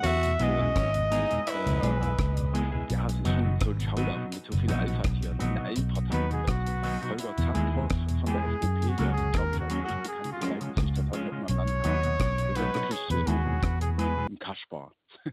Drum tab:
HH |xxx-xxxxxxxxxxx-|xxx-xxx-xxxxxxx-|xxxxxxoxxxx-xxx-|xxxxxxxxxxxxxxx-|
SD |----r-------r---|----r-------r---|----r-------r---|----r-----r-r---|
BD |----o-------o---|----o-------o---|----o-------o---|----o-------o---|

HH |xxxxxxxxxxx-xxx-|
SD |----r--r----r---|
BD |----o-------o---|